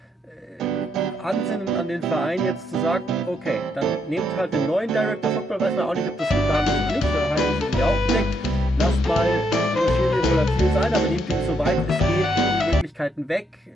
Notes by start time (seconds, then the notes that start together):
0.60 G2 D3 F#3 B3 D4 G4
0.94 G2 D3 F#3 B3 D4 G4
1.31 G2 D3 F#3 B3 D4 G4
1.67 G2 D3 F#3 B3 D4 G4
2.02 G2 C3 G3 B3 E4 G4
2.37 G2 C3 G3 B3 E4 G4
2.73 G2 C3 G3 B3 E4 G4
3.08 G2 C3 G3 B3 E4 G4
3.45 A2 E3 G3 C4 E4 A4
3.81 A2 E3 G3 C4 E4 A4
4.17 A2 E3 G3 C4 E4 A4
4.52 A2 E3 G3 C4 E4 A4
4.88 D3 A3 C4 F#4 A4
5.23 D3 A3 C4 F#4 A4
5.59 D3 A3 C4 F#4 A4
5.94 D3 A3 C4 F#4 A4
6.19 E5
6.30 G1 D3 F#3 B3 D4 G4 D5, kick, ride
6.55 F#5
6.66 D3 F#3 B3 D4 G4, snare, hi-hat pedal, ride
6.89 E5, ride
7.01 D2 D3 F#3 B3 D4 G4 D5, kick, ride
7.36 D3 F#3 B3 D4 G4 B4, snare, hi-hat pedal, ride
7.61 A4, ride
7.72 G1 C3 G3 B3 E4 G4 B4, kick, ride
8.08 C3 G3 B3 E4 G4, snare, hi-hat pedal, ride
8.32 ride
8.44 C2 C3 G3 B3 E4 G4, kick, ride
8.80 C3 G3 B3 E4 G4, snare, hi-hat pedal, ride
9.04 A4, ride
9.16 A1 E3 G3 C4 E4 A4, kick, ride
9.52 E3 G3 C4 E4 A4 D5, snare, hi-hat pedal, ride
9.75 C5
9.87 B1 E3 G3 C4 E4 A4, kick, ride
10.12 B4
10.22 C2 E3 G3 C4 E4 A4, snare, hi-hat pedal, ride
10.47 A4, ride
10.58 D2 D3 A3 C4 F#4 A4, kick, ride
10.82 ride
10.94 D3 A3 C4 F#4 A4, snare, hi-hat pedal, ride
11.18 ride
11.30 A1 D3 A3 C4 F#4 A4, kick, ride
11.65 D3 A3 C4 F#4 A4, hi-hat pedal, mid tom
11.78 mid tom
11.89 E5, mid tom
12.00 G1 D3 F#3 B3 D4 G4 D5, kick, crash
12.24 F#5
12.36 D3 F#3 B3 D4 G4, snare, hi-hat pedal, ride
12.60 E5, ride
12.72 D2 D3 F#3 B3 D4 G4 D5, kick, ride